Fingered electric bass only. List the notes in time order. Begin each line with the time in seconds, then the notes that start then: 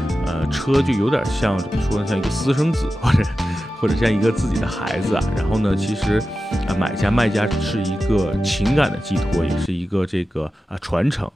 0.10 A#1
0.42 D2
0.75 F2
1.75 F1
2.24 A#1
3.06 D2
3.39 F2
4.38 A#1
4.55 A#1
5.21 F1
5.37 D#2
5.70 G2
6.02 A#1
7.02 A#1
7.52 D#2
8.33 G2
8.67 A#1
9.33 D#2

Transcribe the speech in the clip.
呃，车就有点像怎么说呢？像一个私生子， 或者或者像一个自己的孩子啊。然后呢，其实啊，买家卖家是一个情感的寄托，也是一个这个啊传承。